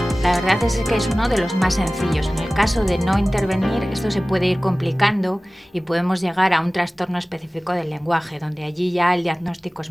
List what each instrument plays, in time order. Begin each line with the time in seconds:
Already playing: electric grand piano C4, violin section C5 C6
0.00 analog synth bass A#1, electric grand piano D4 F4 G#4
0.10 kick, closed hi-hat
0.24 clean electric guitar A#3, closed hi-hat
0.35 analog synth bass A#1, clean electric guitar G#3, closed hi-hat
0.49 analog synth bass A#1, clean electric guitar D4, closed hi-hat
0.61 analog synth bass A#2, clean electric guitar A#4, kick, closed hi-hat
0.74 clean electric guitar A#3, closed hi-hat
0.85 analog synth bass A#1, electric grand piano C4 D4 F4 G#4, clean electric guitar C4, closed hi-hat
0.99 clean electric guitar F3, closed hi-hat
1.11 clean electric guitar F4, kick, closed hi-hat
1.25 analog synth bass A#2, closed hi-hat
1.36 clean electric guitar G#3, closed hi-hat
1.50 clean electric guitar A#4, closed hi-hat
1.61 analog synth bass D#2, electric grand piano A#3 C4 F4 G4, clean electric guitar D#4, kick, closed hi-hat
1.75 closed hi-hat
1.87 clean electric guitar F4, closed hi-hat
1.99 analog synth bass D#2, electric grand piano A#3 C4 F4 G4, clean electric guitar A#3, closed hi-hat
2.12 kick, closed hi-hat
2.25 clean electric guitar D#4, closed hi-hat
2.37 analog synth bass D#2, clean electric guitar D4, closed hi-hat
2.50 analog synth bass D#2, clean electric guitar G4, kick, closed hi-hat
2.62 analog synth bass D#1, clean electric guitar D#5, kick, closed hi-hat
2.76 clean electric guitar D#4, closed hi-hat
2.88 analog synth bass D#2, clean electric guitar G4, closed hi-hat
3.01 clean electric guitar A#4, closed hi-hat
3.13 analog synth bass A#1, clean electric guitar G4, kick, closed hi-hat
3.26 analog synth bass C2, clean electric guitar D#5, closed hi-hat
3.38 clean electric guitar D#4, closed hi-hat
3.51 analog synth bass A#1, clean electric guitar D#5, closed hi-hat
3.62 analog synth bass C2, electric grand piano A#3 D4 D#4 G4, clean electric guitar C4